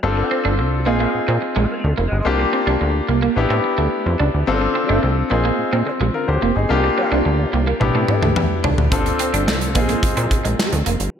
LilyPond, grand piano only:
\new Staff \with { instrumentName = "Grand piano" } { \time 4/4 \key bes \lydian \tempo 4 = 108 << { r1 | r1 | r2. <f' bes'>16 <g' c''>8 <ees' aes'>16~ | <ees' aes'>16 r2. r8. |
r1 | } \\ { <c' d' f' a'>4. <c' ees' f' aes'>2~ <c' ees' f' aes'>8 | <bes d' f' g'>2 <b d' e' g'>2 | <c' d' f' a'>4. <c' ees' f' aes'>2~ <c' ees' f' aes'>8 | <bes d' f' g'>2 <b d' e' g'>2 |
<c' d' f' a'>4. <c' ees' f' aes'>2~ <c' ees' f' aes'>8 | } >> }